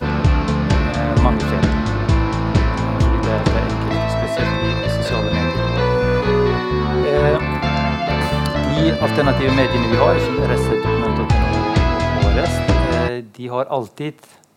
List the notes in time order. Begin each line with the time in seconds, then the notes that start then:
0.01 D2 A3 C4 D4
0.05 F3
0.24 D2 F3 A3 C4, kick, closed hi-hat
0.30 D4
0.48 D2 D4, closed hi-hat
0.52 A3
0.69 D2 F3 A3 C4, kick, snare, closed hi-hat
0.73 F3 D4
0.93 D2 A3 C4, closed hi-hat
1.16 D2 F3 A3, kick, closed hi-hat
1.20 C4
1.40 D2 A3 C4 D4, closed hi-hat
1.62 D2 F3 A3 C4 D4, kick, snare, closed hi-hat
1.86 G#1 A3 D4, closed hi-hat
2.09 A1 E3 A3 C4, kick, closed hi-hat
2.31 A1 A3 C4, closed hi-hat
2.54 A1 E3 A3 C4, kick, snare, closed hi-hat
2.77 A1 C4, closed hi-hat
2.82 A3
3.00 A1 E3 A3, kick, closed hi-hat
3.05 C4
3.23 A1 C4, snare, closed hi-hat
3.28 A3
3.46 A1 E3 A3, kick, snare, closed hi-hat
3.50 C4
3.70 A1 A3 C4, closed hi-hat
3.91 A1 E3 E5
3.96 A3 C4
4.16 A3 C4
4.37 A1 E3 C5
4.42 A3 C4
4.62 A1 A3 C4
4.83 A1 D5
5.05 C5
5.10 A1
5.31 E2 E3 A3 C4
5.53 A#1 C4
5.57 A3
5.76 B1 F#3 B3 D4 B4
6.00 B1 B3 D4
6.22 B1 F#3 B3 G#4
6.26 D4
6.46 D4 F#4
6.50 B3
6.71 D2
7.16 C#2 F#3 B3 D4
7.39 D2 F3 C4 D4 A4
7.62 D2 F3 C4 D4 A4 F5
7.85 C4 D4 A4
8.07 D2 F3 C4 D4 D5
8.11 A4
8.32 D2 C4 D4 A4
8.55 D2 E5
8.77 D2 D5
9.01 A2 F3 C4 D4 A4
9.24 B1 C4 D4 A4
9.46 A1 E3 C4 E4 A4 C5
9.68 A1 C4 E4 A4
9.91 A1 E3 C4 E4 A4 B4
10.14 C4 E4 A4
10.38 C2
10.84 A1 E3 C4 E4 A4
11.07 D2 C4 E4 A4
11.29 E1 E3 B3 E4 G#4 G#5, kick, closed hi-hat
11.53 E4 G#4, closed hi-hat
11.58 B3
11.75 E1 E3 B3 E5, kick, snare, closed hi-hat
11.79 E4 G#4
11.99 E1 E3 B3 E4 G#4, closed hi-hat
12.20 E1 E3 F5, kick, closed hi-hat
12.25 B3 E4 G#4
12.44 E1 E4 G#4 E5, closed hi-hat
12.48 E3 B3
12.68 B1 E3 B3 E4, kick, snare, closed hi-hat
12.72 G#4
12.90 E2 B3 E4 G#4, closed hi-hat